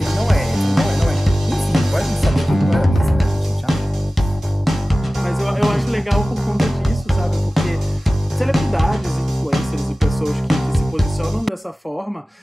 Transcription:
0.05 G1, open hi-hat
0.29 F1, kick, open hi-hat
0.53 G2, open hi-hat
0.77 G1, snare, open hi-hat
1.01 G1, kick, open hi-hat
1.14 snare
1.26 G1, kick, open hi-hat
1.50 G1, open hi-hat
1.75 G1, snare, open hi-hat
1.99 G1, open hi-hat
2.23 F1, kick, snare
2.36 snare
2.48 G2, high tom
2.61 high tom
2.73 G1, mid tom
2.84 mid tom
2.96 G1, floor tom
3.08 floor tom
3.20 G1, kick, open hi-hat
3.45 open hi-hat
3.69 G1, snare, open hi-hat
3.94 open hi-hat
4.17 G1, kick, open hi-hat
4.42 G1, open hi-hat
4.67 G1, snare, open hi-hat
4.90 C2, kick, open hi-hat
5.03 snare
5.14 C2, open hi-hat
5.39 open hi-hat
5.62 C2, snare, open hi-hat
5.87 open hi-hat
6.11 C2, kick, open hi-hat
6.36 C2, open hi-hat
6.60 F1, snare, open hi-hat
6.85 kick, open hi-hat
7.09 G1, kick, open hi-hat
7.33 open hi-hat
7.57 G1, snare, open hi-hat
7.81 open hi-hat
8.06 G1, kick, open hi-hat
8.30 G1, open hi-hat
8.54 G1, snare, open hi-hat
8.79 C2, kick, open hi-hat
8.91 snare
9.04 C2, open hi-hat
9.28 open hi-hat
9.53 C2, snare, open hi-hat
9.78 open hi-hat
10.01 C2, kick, open hi-hat
10.25 C2, open hi-hat
10.50 C2, snare, open hi-hat
10.75 kick, open hi-hat
10.99 G1, kick, open hi-hat
11.24 open hi-hat

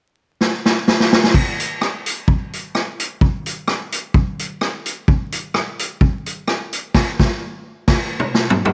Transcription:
0.41 snare
0.66 snare
0.88 snare
1.00 snare
1.12 snare
1.24 snare
1.34 kick, crash
1.60 closed hi-hat
1.81 cross-stick
2.06 closed hi-hat
2.28 kick
2.53 closed hi-hat
2.75 cross-stick
3.00 closed hi-hat
3.21 kick
3.46 closed hi-hat
3.67 cross-stick
3.92 closed hi-hat
4.14 kick
4.39 closed hi-hat
4.61 cross-stick
4.86 closed hi-hat
5.08 kick
5.32 closed hi-hat
5.54 cross-stick
5.79 closed hi-hat
6.01 kick
6.26 closed hi-hat
6.48 cross-stick
6.73 closed hi-hat
6.94 kick, snare, crash
7.19 kick, snare
7.88 kick, snare, crash
8.20 mid tom
8.34 snare
8.50 floor tom
8.65 floor tom

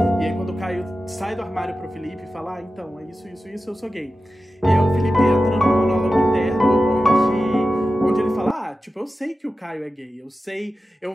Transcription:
Already playing: F#2
0.00 A3 C#4 A4 F5
1.56 F#5
4.63 F#1 F#2 A4 A5
5.15 A3 C#4 B4 B5
5.19 F#4
5.61 C#5 C#6
5.65 A3 C#4 F#4
6.12 A3 C#4 F#4 A4 A5
6.60 A3 C#4 B4 B5
6.64 F#4
7.06 A3 F#4 C#5 C#6
7.10 C#4
7.53 A3 C#4 F#4
8.01 A3 C#4 F#4
8.46 A3 C#4 F#4

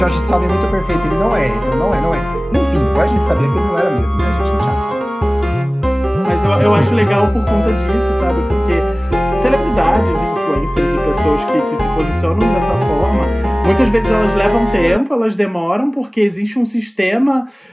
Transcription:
Already playing: C2 F3 F4 G#4 C5 E5 C6
0.07 A#3 A#4
0.28 G#3 G#4
0.49 F2 G3 G4
0.59 C2
0.69 F1
0.89 F1 F3 F4
1.10 G3 G4
1.31 G#3 G#4
1.62 C4 C5
1.72 A#3 A#4
1.92 F1 G#3 G#4
2.13 F3 F4
2.23 E1
2.33 F3 F4 G#4 A#4
2.39 F1
2.54 C#2 C#4 G#4 C#5 F5 C#6
2.75 G3 G4
2.95 G#3 G#4
3.16 C#2
3.26 C4 C5
3.36 C#3 A#3 A#4
3.52 C#2
3.57 G#3 G#4
3.77 G3 G4
3.98 C#2
4.19 C#2 F3 F4
4.39 G3 G4
4.60 C#3 G#3 G#4
4.70 C#2
4.91 C4 C5
5.01 A#3 A#4
5.21 C#2 G#3 G#4
5.43 F3 F4
5.52 C#3
5.83 C2 C4 C5 G5 E6
6.04 G3 G4
6.14 G3
6.25 G#3 G#4
6.29 C2
6.45 G2
6.55 C4 C5
6.65 A#3 A#4
6.86 G#3 G#4
7.06 C3 G3 G4
7.17 G2
7.27 C2
7.47 C2 E3 E4
7.68 F3 F4
7.89 G3 G4
8.20 C4 C5
8.29 A#3 A#4
8.50 C2 G#3 G#4
8.71 G3 G4
8.81 A#1
8.96 C2
9.10 F1 F3 F4 G#4 C5 G#5 C6
9.32 G3 G4
9.53 G#3 G#4 F5
9.73 F1 E5
9.84 C4 C5
9.94 F2 A#3 A#4
10.09 F1
10.15 G#3 G#4 F5
10.36 G3 G4
10.56 F1
10.76 F1 F3 F4 C5
10.97 G3 G4
11.17 F2 G#3 G#4 E5
11.27 F1
11.38 F5
11.48 C4 C5
11.59 A#3 A#4
11.79 F1 G#3 G#4 G5
11.99 F3 F4
12.10 F2
12.39 F1 F3 F4 G#4 C5 G#5 A#5
12.62 G3 G4
12.71 C3
12.81 G#3 G#4 F5
12.87 F1
13.02 C2 E5
13.13 C4 C5
13.23 A#3 A#4
13.43 G#3 G#4 F5
13.64 F2 G3 G4
13.74 C2
13.84 F1
14.04 F1 F3 F4 C5
14.26 G3 G4
14.46 G#3 G#4 E5
14.66 F5
14.78 C4 C5
14.87 A#3 A#4

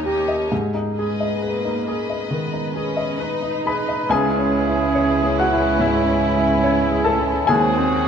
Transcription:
Already playing: D#2 D#4
0.05 A#3 G4 C#5 D#5
0.28 D#5
0.50 G#2 G#4
0.74 D#4
0.95 G#3 G#4 B4 D#5
1.20 D#5
1.39 A#3 B4
1.65 D#4
1.87 G#4 B4 D#5
2.10 D#5
2.30 D#3 B3
2.53 D#4
2.74 C#4 G#4 B4 D#5
2.97 D#5
3.19 D#4 B4
3.42 D#4
3.65 G#4 B4 D#5 B5
3.88 D#5
4.09 C#2 C#3 E3 G#3 C#4 E4 G#4 C#5 G#5
4.38 C#4
4.67 E4
4.95 C#5
5.23 G#4
5.38 F#4 F#5
5.52 E4
5.79 G#2 E4 E5
6.07 C#4
6.35 E4
6.64 C#5
6.92 G#4
7.04 A4 A5
7.19 E4
7.47 D#2 D#3 F#3 C4 F#4 G#4 C5 G#5
7.77 C4

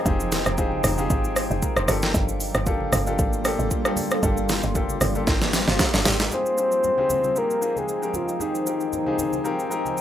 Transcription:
Already playing: F3 G#3 C4 D#4 F4 G4 G#4 A#4 G5
0.05 F1 C4 D#4 F4 G4 G#4, kick, low conga, shaker
0.20 shaker
0.32 snare, open hi-hat, shaker
0.46 F1, cross-stick, shaker
0.57 C4 D#4 F4 G4 G#4, kick, low conga, shaker
0.72 high conga
0.84 F1, cross-stick, open hi-hat, high conga, low conga, shaker
0.98 C4 D#4 F4 G4 G#4, high conga, shaker
1.10 G#1, kick, shaker
1.24 shaker
1.36 G4 C5, cross-stick, open hi-hat, shaker
1.50 F1 D#4 G#4, high conga, shaker
1.62 F4 A#4, kick, shaker
1.76 F1 G4 C5, cross-stick, shaker
1.88 G1 G3 A#3 D4 F4 G4 A4, cross-stick, open hi-hat, high conga, low conga, shaker
2.02 snare, shaker
2.14 G1, kick, low conga, shaker
2.29 shaker
2.40 open hi-hat, shaker
2.54 G1, cross-stick, shaker
2.66 A#3 D4 F4 G4 A4, kick, low conga, shaker
2.80 high conga
2.92 G1, cross-stick, open hi-hat, high conga, low conga, shaker
3.06 A#3 D4 F4 G4 A4, high conga, shaker
3.19 G#1, kick, shaker
3.33 shaker
3.44 A#3 D4 F4 G4 A4, cross-stick, open hi-hat, shaker
3.59 G#1, high conga, shaker
3.71 kick, shaker
3.85 A#3 D4 F4 G4 A4, cross-stick, shaker
3.96 G4, open hi-hat, high conga, low conga, shaker
4.11 cross-stick, shaker
4.23 G1 A#3 D4 F4 G4 A4, kick, low conga, shaker
4.37 shaker
4.49 snare, open hi-hat, shaker
4.63 G1, shaker
4.74 A#3 D4 F4 G4 A4, kick, low conga, shaker
4.89 high conga, shaker
5.01 G1, cross-stick, open hi-hat, high conga, low conga, shaker
5.15 A#3 D4 F4 G4 A4, high conga, shaker
5.27 G#1, kick, snare, shaker
5.42 snare, shaker
5.53 D5 G5, snare, open hi-hat, shaker
5.68 G1 C5 F5, snare, high conga, shaker
5.79 A#4 E5, kick, snare, shaker
5.94 G1 A4 D5, snare, shaker
6.05 G#1 G4 C5, snare, open hi-hat, high conga, low conga, shaker
6.20 F4 A#4, snare, shaker
6.31 F3 G#3 C4 D#4 F4 G4 G#4 C5 G5, low conga, shaker
6.46 shaker
6.58 C4 D#4 F4 G4 G#4, shaker
6.72 shaker
6.84 low conga, shaker
6.98 C4 D#4 F4 G4 G#4, high conga
7.10 high conga, low conga, shaker
7.24 high conga, shaker
7.35 C4 D#4 F4 G4 A#4, shaker
7.50 shaker
7.61 C4 D#4 F4 G4 G#4, shaker
7.76 G#4, high conga, shaker
7.88 shaker
8.02 C4 D#4 F4 G4 A#4, shaker
8.14 F4, high conga, low conga, shaker
8.28 shaker
8.40 C4 D#4 F4 G4 G#4, low conga, shaker
8.55 shaker
8.66 C4 D#4 F4 G4 A#4, shaker
8.80 shaker
8.93 low conga, shaker
9.06 C4 D#4 F4 G4 G#4, high conga
9.19 high conga, low conga, shaker
9.33 high conga, shaker
9.44 C4 D#4 F4 G4 A#4, shaker
9.59 shaker
9.70 C4 D#4 F4 G4 A#4 A#5, shaker
9.85 G#5, high conga, shaker
9.97 G5, shaker

